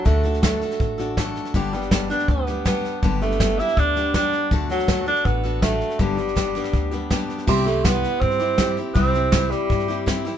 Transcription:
<<
  \new Staff \with { instrumentName = "Upright piano" } { \time 4/4 \key g \major \tempo 4 = 162 r1 | r1 | r1 | r1 |
r1 | <e' g' c'''>1~ | <e' g' c'''>1 | }
  \new Staff \with { instrumentName = "Steel-string acoustic guitar" } { \time 4/4 \key g \major <d a d' fis' a'>8 <d' fis' a'>8 <a d' fis' a'>8 <d' fis' a'>4 <d' fis' a'>8 <a d' fis' a'>4 | <g, d g b d' g'>8 <g b d' g'>8 <g b d' g'>8 <g b d' g'>4 <g b d' g'>8 <g b d' g'>4 | <g, d g b d' g'>8 <g b d' g'>8 <g b d' g'>8 <g b d' g'>4 <g b d' g'>8 <g b d' g'>4 | <d a d' fis' a'>8 <d' fis' a'>8 <a d' fis' a'>8 <d' fis' a'>4 <d' fis' a'>8 <a d' fis' a'>4 |
<g, d g b d' g'>8 <g b d' g'>8 <g b d' g'>8 <g b d' g'>4 <g b d' g'>8 <g b d' g'>4 | <c g c' e' g'>8 <c' e' g'>8 <g e' g'>4. <c' e' g'>8 <g c' e' g'>8 <c' e' g'>8 | <c g c' e' g'>8 <c' e' g'>8 <g c' e' g'>4. <c' e' g'>8 <g c' e' g'>8 <c' e' g'>8 | }
  \new Staff \with { instrumentName = "Tenor saxophone" } { \time 4/4 \key g \major a4 a2 r4 | r8 g4 d'8 b4 b4 | r8 a4 e'8 d'4 d'4 | r8 fis4 d'8 b4 a4 |
g2. r4 | r8 a8 b4 c'4. r8 | c'4. g4. r4 | }
  \new Staff \with { instrumentName = "Upright bass" } { \clef bass \time 4/4 \key g \major d,2 a,,2 | g,,2 d,2 | g,,2 d,2 | d,2 a,,2 |
g,,2 d,2 | c,2 g,2 | c,2 g,2 | }
  \new DrumStaff \with { instrumentName = "Drums" } \drummode { \time 4/4 <bd sn>8 sn16 sn16 <hhp bd sn>8 sn16 sn16 <bd sn>8 sn8 <hhp bd sn>8 sn16 sn16 | <bd sn>8 sn16 sn16 <hhp bd sn>8 sn16 sn16 <bd sn>8 sn8 <hhp bd sn>8 sn8 | <bd sn>8 sn16 sn16 <hhp bd sn>8 sn16 sn16 <bd sn>8 sn8 <hhp bd sn>8 sn8 | <bd sn>8 sn16 sn16 <hhp bd sn>8 sn16 sn16 <bd sn>8 sn8 <hhp bd sn>8 sn16 sn16 |
<bd sn>8 sn16 sn16 <hhp bd sn>8 sn16 sn16 <bd sn>8 sn8 <hhp bd sn>8 sn16 sn16 | <cymc bd sn>8 sn8 <hhp bd sn>8 sn8 <bd sn>16 sn16 sn8 <hhp bd sn>8 sn8 | <bd sn>8 sn8 <hhp bd sn>8 sn8 <bd sn>16 sn16 sn8 <hhp bd sn>8 sn8 | }
>>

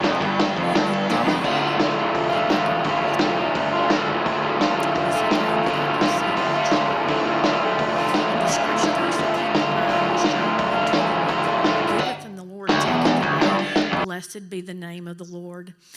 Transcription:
<<
  \new Staff \with { instrumentName = "Overdriven electric guitar" } { \clef bass \time 4/4 \key d \minor \tempo 4 = 170 f,8 g,4 f,8 g,4 bes,8 f,8 | <d, a, d a f'>8 <d a f'>8 <a, d a f'>8 <d a f'>4 <d a f'>8 <d, a, d a f'>4 | <d, a, d a f'>8 <d a f'>8 <a, d a f'>8 <d a f'>4 <d a f'>8 <d, a, d a f'>4 | <d, a, d a f'>8 <d a f'>8 <a, d a f'>8 <d a f'>4 <d a f'>8 <d, a, d a f'>4 |
<d, a, d a f'>8 <d a f'>8 <a, d a f'>8 <d a f'>4 <d a f'>8 <d, a, d a f'>4 | <d, a, d a f'>8 <d a f'>8 <a, d a f'>8 <d a f'>4 <d a f'>8 <d, a, d a f'>4 | <d, a, d a f'>8 <d a f'>8 <a, d a f'>8 <d a f'>4 <d a f'>8 <d, a, d a f'>4 | <d, a, d a f'>8 <d a f'>8 <a, d a f'>8 <d a f'>4 <d a f'>8 <d, a, d a f'>4 |
<d, a, d a f'>8 <d a f'>8 <a, d a f'>8 <d a f'>8 r2 | d,8 e,4 d,8 g,8 r4 f,8 | }
  \new Staff \with { instrumentName = "Picked electric bass" } { \clef bass \time 4/4 \key d \minor f,,8 g,,4 f,,8 g,,4 bes,,8 f,,8 | d,,4 d,,4 f,,4 a,,4 | d,,4 f,,4 g,,4 d,,4 | d,,4 d,,4 f,,4 a,,4 |
d,,4 f,,4 g,,4 d,,4 | d,,4 d,,4 f,,4 a,,4 | d,,4 f,,4 g,,4 d,,4 | d,,4 d,,4 f,,4 a,,4 |
d,,4 f,,4 r2 | d,,8 e,,4 d,,8 g,,8 r4 f,,8 | }
  \new DrumStaff \with { instrumentName = "Drums" } \drummode { \time 4/4 <bd cymr sn>8 <bd cymr>8 <cymr sn>8 <bd cymr>8 <cymr sn>8 cymr8 sn8 sn8 | <cymc bd>4 <hho sn>4 <hho bd>4 <hho sn>8 bd8 | <hho bd>4 <hho sn>4 <hho bd>4 <hho sn>8 bd8 | <hho bd>4 <hho sn>4 <hho bd>4 <hho sn>8 bd8 |
<hho bd>4 <hho sn>8. bd16 <hho bd>4 <hho sn>8 bd8 | <hho bd>4 <hho sn>4 <hho bd>4 <hho sn>8 bd8 | <hho bd>4 <hho sn>4 <hho bd>4 <hho sn>8 bd8 | <hho bd>4 <hho sn>4 <hho bd>4 <hho sn>8 bd8 |
<hho bd>4 <hho sn>8. bd16 <cymc bd>4 r4 | <cymc bd sn>8 <bd cymr>8 <cymr sn>8 <bd cymr>8 <cymr sn>8 cymr8 <cymr sn>8 <bd cymr>8 | }
>>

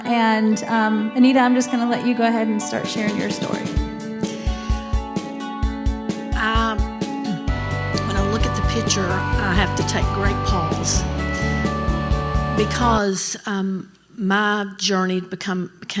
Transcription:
<<
  \new Staff \with { instrumentName = "Melodica" } { \time 4/4 \key b \minor \tempo 4 = 129 r1 | r1 | r1 | r1 |
e''4 d''4 d''4. b'8~ | b'4 a'8 g'4. r4 | e''4 d''4 d''4. b'8 | }
  \new Staff \with { instrumentName = "Clean electric guitar" } { \time 4/4 \key b \minor b8 b8 d'8 fis'8 d'8 b8 d'8 fis'8 | b8 b8 d'8 fis'8 d'8 b8 d'8 a8 | a8 a8 cis'8 fis'8 cis'8 a8 cis'8 fis'8 | a8 a8 cis'8 fis'8 cis'8 a8 cis'8 fis'8 |
b8 b8 d'8 fis'8 b8 d'8 fis'8 d'8 | b8 b8 d'4 b8 d'8 e'16 fis'16 fis8 | fis8 a4 e'16 fis'16 a4 fis'8 cis'8 | }
  \new Staff \with { instrumentName = "Overdriven electric guitar" } { \time 4/4 \key b \minor r1 | r1 | r1 | r1 |
<g b d' fis'>8 <b d' fis'>8 <g b d' fis'>8 <b d' fis'>8 <g b d' fis'>8 <b d' fis'>8 <g b d' fis'>8 <b d' fis'>8 | <g b d' fis'>8 <b d' fis'>8 <g b d' fis'>8 <b d' fis'>8 <g b d' fis'>8 <b d' fis'>8 <g b d' fis'>8 <a cis' fis'>8 | <d fis a cis' fis'>8 <a cis' fis'>8 <d fis a cis' fis'>8 <a cis' fis'>8 <fis a cis' fis'>8 <a cis' fis'>8 <d fis a cis' fis'>8 <a cis' fis'>8 | }
  \new Staff \with { instrumentName = "Picked electric bass" } { \clef bass \time 4/4 \key b \minor r1 | r1 | r1 | r1 |
g,,8 g,,8 g,,8 g,,8 g,,8 g,,8 g,,8 fis,,8 | g,,8 g,,8 g,,8 g,,8 g,,8 g,,8 g,,8 d,8~ | d,8 d,8 d,8 d,8 d,8 d,8 d,8 cis,8 | }
  \new DrumStaff \with { instrumentName = "Drums" } \drummode { \time 4/4 r4 r4 r4 r4 | r4 r4 sn16 sn16 sn16 sn16 sn16 sn16 sn16 sn16 | <hh bd>8 hh8 <hh sn>8 <hh bd>8 <hh bd>8 <hh bd>8 <hh sn>8 hh8 | <hh bd>8 <hh bd>8 <hh sn>8 <hh bd>8 <hh bd>8 <hh bd>8 <hh sn>8 hh8 |
<cymc bd>8 hh8 <hh sn>8 <hh bd>8 <hh bd>8 <hh bd>8 <hh sn>8 hh8 | <hh bd>8 <hh bd>8 <hh sn>8 <hh bd sn>8 <hh bd>8 <hh bd>8 <hh sn>8 <hh bd>8 | hh8 hh8 <hh sn>8 <hh bd sn>8 <hh bd>8 <hh bd>8 <hh sn>8 hh8 | }
>>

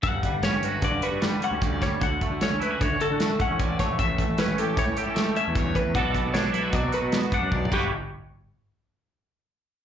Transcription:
<<
  \new Staff \with { instrumentName = "Clean electric guitar" } { \time 5/4 \key g \lydian \tempo 4 = 152 fis''4 cis''8 b'8 d''8 b'4 fis''8 d''8 cis''8 | fis''4 cis''8 b'8 cis''8 a'4 fis''8 d''8 cis''8 | e''4 b'8 a'8 cis''8 a'4 e''8 cis''8 b'8 | fis''4 cis''8 b'8 d''8 b'4 fis''8 d''8 g'8 |
r1 r4 | }
  \new Staff \with { instrumentName = "Clean electric guitar" } { \time 5/4 \key g \lydian << { r4 cis'8 fis'4 fis'4 cis'4. | r4 cis'8 e'16 fis'8. fis'4 cis'4. | r4 cis'8 g'4 g'4 cis'4. | <b d' fis' a'>4 d'8 e'16 fis'8. fis'4 d'4 <g fis' b' cis''>8 |
r1 r4 | } \\ { g,8 g4. d4 g4 g,8 g8 | d8 a4. a,4 a4 d8 a8 | a,8 a4. e4 a4 g,8 a,8 | b,8 b4. fis4 b4 b,8 g,8 |
r1 r4 | } >> }
  \new Staff \with { instrumentName = "Picked electric bass" } { \clef bass \time 5/4 \key g \lydian g,,8. g,,8 g,,8. g,16 g,16 r16 g,8 r8 d,4 d,16 | d,8. d,8 d,8. d16 d16 r16 d8 r8 a,,4 bes,,16 | a,,8. a,,8 a,,8. a,16 a,16 r16 a,8 r8 e,4 e,16 | b,,8. b,,8 b,,8. b,16 b,16 r16 b,8 r8 fis,16 b,,8 g,,8 |
r1 r4 | }
  \new DrumStaff \with { instrumentName = "Drums" } \drummode { \time 5/4 <hh bd>8 <hh bd>8 <hh sn>8 hh8 <hh bd>8 hh8 <hh sn>8 hh8 <hh bd>8 <hh bd sn>8 | <hh bd>8 <hh bd>8 <hh sn>8 hh8 <hh bd>8 hh8 <hh sn>8 <hh bd>8 <hh bd>8 <hh bd sn>8 | <hh bd>8 <hh bd>8 <hh sn>8 hh8 <hh bd>8 hh8 <hh sn>8 hh8 <hh bd>8 <hh bd>8 | <hh bd>8 <hh bd>8 <hh sn>8 hh8 <hh bd>8 hh8 <hh sn>8 <hh bd>8 \tuplet 3/2 { bd16 r16 toml16 <cymc bd>16 r16 r16 } |
r4 r4 r4 r4 r4 | }
>>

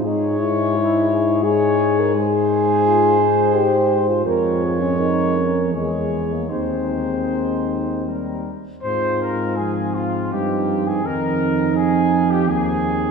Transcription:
<<
  \new Staff \with { instrumentName = "Trumpet section" } { \time 3/4 \key aes \major \tempo 4 = 83 des''2 des''4 | c''2. | des''2 des''4 | c''2 bes'8 r8 |
c''8 bes'8 aes'8 f'8 g'8. aes'16 | bes'4 aes'8. g'16 aes'4 | }
  \new Staff \with { instrumentName = "French horn section" } { \time 3/4 \key aes \major aes'4 fes'8 aes'4.~ | aes'4 f'8 ees'8 c''4 | bes'8 aes'8 bes'4 aes'4 | ees'2~ ees'8 r8 |
f'2 ees'4 | ees'2 ees'4 | }
  \new Staff \with { instrumentName = "Euphonium" } { \time 3/4 \key aes \major ees'8 fes'4. aes'8. bes'16 | aes'2 g'8. f'16~ | f'8. des'16 ees'8 des'8 aes8. bes16 | c'2~ c'8 r8 |
c'4 c'2 | c'4 c'2 | }
  \new Staff \with { instrumentName = "Trombone" } { \clef bass \time 3/4 \key aes \major aes2 aes4 | aes2. | aes2 aes4 | aes2 g8 r8 |
aes4 f2 | ees4 f2 | }
  \new Staff \with { instrumentName = "Tuba" } { \clef bass \time 3/4 \key aes \major aes,2.~ | aes,2. | f,2 fes,4 | ees,2~ ees,8 r8 |
aes,2 g,4 | f,2 ees,4 | }
>>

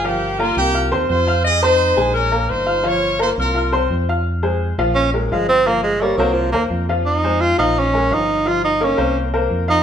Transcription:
<<
  \new Staff \with { instrumentName = "Upright piano" } { \time 4/4 \key f \minor \tempo 4 = 171 <f f' f''>4 <bes bes' bes''>4 <f' f'' f'''>8 <c' c'' c'''>4 <f' f'' f'''>8~ | <f' f'' f'''>8 <c' c'' c'''>4 <aes aes' aes''>4 <bes bes' bes''>4 <f' f'' f'''>8 | <f f' f''>4 <bes bes' bes''>4 <f' f'' f'''>8 <c' c'' c'''>4 <f' f'' f'''>8 | r8 <aes aes' c''>4 <f f' f''>4 <aes aes' bes'>8 <f f' f''>4 |
<f f' f''>4 <bes bes' des''>8 <bes bes' c''>4 <bes bes' c''>4 <f f' f''>8~ | <f f' f''>8 <aes aes' c''>4 <f f' f''>4 <aes aes' bes'>8 <f f' f''>4 | <f f' f''>4 <bes bes' des''>8 <bes bes' c''>4 <bes bes' c''>4 <f f' f''>8 | }
  \new Staff \with { instrumentName = "Horn section" } { \time 4/4 \key f \minor <bes g'>4 <bes f'>8 <bes g'>4 r8 <f' c''>4 | <aes' ees''>8 <ees' c''>4. <des' bes'>4 <ees' c''>4 | <f' des''>4 <f' c''>8 <f' bes'>4 r4. | r1 |
r1 | r1 | r1 | }
  \new Staff \with { instrumentName = "Tenor saxophone" } { \time 4/4 \key f \minor r1 | r1 | r1 | r2 des'8 f8 aes8 c'8 |
bes8 aes8 g8 ges8 f8 bes8 r4 | ees'4 f'8 ees'8 des'4 ees'4 | f'8 ees'8 des'4 r4. ees'8 | }
  \new Staff \with { instrumentName = "Fingered electric bass" } { \clef bass \time 4/4 \key f \minor g,,4. c,4 ees,8 f,4~ | f,4. bes,,4. g,,4~ | g,,4. c,4. f,4~ | f,4. bes,,4. g,,4~ |
g,,4. c,4 ees,8 f,4~ | f,4. bes,,4. g,,4~ | g,,4. c,4. f,4 | }
>>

